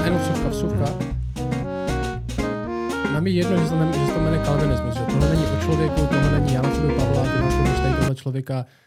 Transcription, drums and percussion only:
0.08 brush sweep soft
0.24 snare soft
0.34 snare soft
0.34 hi-hat pedal soft
0.60 brush sweep soft
0.85 snare soft
0.85 hi-hat pedal soft
1.00 snare soft
1.11 brush sweep soft
1.36 snare soft
1.36 hi-hat pedal soft
1.51 snare soft
1.62 brush sweep soft
1.87 snare soft
1.87 hi-hat pedal medium
2.02 snare soft
2.13 brush sweep soft
2.29 snare soft
2.38 snare soft
2.38 hi-hat pedal soft
2.64 brush sweep soft
2.89 snare soft
2.89 hi-hat pedal medium
3.05 snare soft
3.15 brush sweep soft
3.41 snare soft
3.41 hi-hat pedal soft
3.56 snare soft
3.66 brush sweep soft
3.92 snare soft
3.92 hi-hat pedal soft
4.08 snare soft
4.18 brush sweep soft
4.44 snare soft
4.44 hi-hat pedal soft
4.59 snare soft
4.69 brush sweep soft
4.95 hi-hat pedal soft
5.09 snare soft
5.20 brush sweep soft
5.20 kick medium
5.20 snare soft
5.20 crash medium
5.35 kick medium
5.35 crash medium
5.45 hi-hat pedal medium
5.61 snare soft
5.71 brush sweep soft
5.71 snare soft
5.97 snare medium
5.97 hi-hat pedal medium
6.11 snare soft
6.22 brush sweep soft
6.22 snare soft
6.47 snare medium
6.47 hi-hat pedal soft
6.62 snare soft
6.73 brush sweep soft
6.73 snare soft
6.98 snare medium
6.98 hi-hat pedal soft
7.13 snare soft
7.24 brush sweep soft
7.24 snare soft
7.39 kick soft
7.50 snare medium
7.50 hi-hat pedal soft
7.65 snare medium
7.65 ride medium
7.75 brush sweep soft
8.01 snare medium
8.01 hi-hat pedal medium

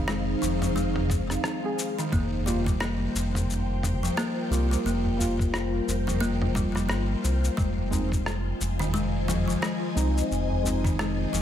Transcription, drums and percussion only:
0.08 cross-stick loud
0.08 shaker soft
0.43 shaker medium
0.62 mid tom medium
0.62 shaker soft
0.77 shaker soft
0.96 mid tom medium
1.10 kick loud
1.10 mid tom medium
1.10 shaker medium
1.30 cross-stick soft
1.30 shaker soft
1.44 cross-stick loud
1.44 shaker soft
1.79 shaker medium
1.99 shaker soft
2.12 kick loud
2.12 shaker soft
2.33 udu medium
2.47 udu medium
2.47 shaker medium
2.66 kick loud
2.66 shaker soft
2.81 cross-stick loud
2.81 shaker soft
3.16 shaker medium
3.35 mid tom medium
3.35 shaker soft
3.50 shaker soft
3.83 mid tom medium
3.83 shaker medium
4.04 shaker soft
4.17 cross-stick loud
4.17 shaker soft
4.53 shaker medium
4.73 shaker soft
4.87 shaker soft
5.05 udu medium
5.20 udu medium
5.20 shaker medium
5.39 kick loud
5.39 shaker soft
5.54 cross-stick loud
5.54 shaker soft
5.89 shaker medium
6.08 mid tom medium
6.08 shaker soft
6.23 shaker soft
6.42 mid tom medium
6.55 kick loud
6.55 mid tom medium
6.55 shaker medium
6.76 cross-stick soft
6.76 shaker soft
6.89 cross-stick loud
6.89 shaker soft
7.25 shaker medium
7.44 shaker soft
7.58 kick loud
7.58 shaker soft
7.77 udu medium
7.91 udu loud
7.91 shaker medium
8.12 kick loud
8.12 shaker soft
8.26 cross-stick loud
8.26 shaker soft
8.61 shaker medium
8.80 mid tom medium
8.80 shaker soft
8.95 shaker soft
9.28 mid tom medium
9.28 shaker medium
9.49 shaker soft
9.63 cross-stick medium
9.63 shaker soft
9.97 shaker medium
10.18 shaker soft
10.32 shaker soft
10.51 udu medium
10.65 udu medium
10.65 shaker medium
10.84 kick loud
10.84 shaker soft
10.99 cross-stick loud
10.99 shaker soft
11.34 shaker medium

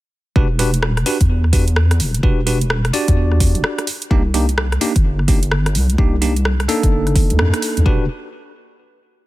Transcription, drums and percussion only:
0.36 kick loud
0.59 open hi-hat loud
0.74 closed hi-hat medium
0.83 cross-stick loud
0.97 cross-stick medium
0.97 closed hi-hat soft
1.06 open hi-hat loud
1.21 kick loud
1.21 closed hi-hat medium
1.44 cross-stick soft
1.53 kick loud
1.53 open hi-hat loud
1.68 closed hi-hat medium
1.76 cross-stick loud
1.91 cross-stick medium
1.91 closed hi-hat medium
2.00 open hi-hat loud
2.14 closed hi-hat medium
2.23 kick loud
2.47 open hi-hat loud
2.61 closed hi-hat medium
2.70 cross-stick loud
2.85 cross-stick medium
2.85 closed hi-hat soft
2.94 open hi-hat loud
3.08 kick loud
3.08 closed hi-hat medium
3.32 cross-stick soft
3.40 kick loud
3.40 open hi-hat loud
3.55 closed hi-hat medium
3.64 cross-stick loud
3.79 cross-stick medium
3.79 closed hi-hat medium
3.87 open hi-hat loud
4.02 closed hi-hat medium
4.11 kick loud
4.34 open hi-hat loud
4.49 closed hi-hat medium
4.58 cross-stick loud
4.72 cross-stick medium
4.72 closed hi-hat soft
4.81 open hi-hat loud
4.96 kick loud
4.96 closed hi-hat medium
5.19 cross-stick soft
5.28 kick loud
5.28 open hi-hat loud
5.43 closed hi-hat medium
5.52 cross-stick loud
5.66 cross-stick medium
5.66 closed hi-hat medium
5.75 open hi-hat loud
5.90 closed hi-hat medium
5.98 kick loud
6.22 open hi-hat loud
6.36 closed hi-hat medium
6.45 cross-stick loud
6.60 cross-stick medium
6.60 closed hi-hat soft
6.69 open hi-hat loud
6.83 kick loud
6.83 closed hi-hat medium
7.07 cross-stick soft
7.07 closed hi-hat soft
7.16 kick loud
7.16 open hi-hat loud
7.30 closed hi-hat medium
7.39 cross-stick loud
7.54 cross-stick medium
7.54 closed hi-hat medium
7.62 open hi-hat loud
7.77 closed hi-hat medium
7.86 kick loud

